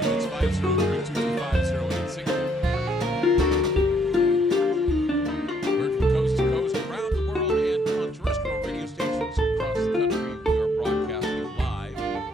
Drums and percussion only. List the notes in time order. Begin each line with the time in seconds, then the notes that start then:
0.02 snare, ride
0.23 ride
0.40 kick, ride
0.78 snare, ride
1.16 snare, ride
1.37 ride
1.52 kick, ride
1.90 snare, ride
2.27 snare, ride
2.47 ride
2.63 kick, ride
3.00 snare, ride
3.38 snare
3.51 snare
3.64 snare
3.76 kick, closed hi-hat
4.14 closed hi-hat
4.51 snare, closed hi-hat
4.88 kick, closed hi-hat
5.24 closed hi-hat
5.62 snare, closed hi-hat
6.00 kick, closed hi-hat
6.37 closed hi-hat
6.74 snare, closed hi-hat
7.11 kick, closed hi-hat
7.49 closed hi-hat
7.86 snare, closed hi-hat
8.24 kick, closed hi-hat
8.61 closed hi-hat
9.00 snare, closed hi-hat
9.37 kick, closed hi-hat
9.74 closed hi-hat
10.11 snare, closed hi-hat
10.48 kick, closed hi-hat
10.85 closed hi-hat
11.21 snare, closed hi-hat
11.59 kick, closed hi-hat
11.96 closed hi-hat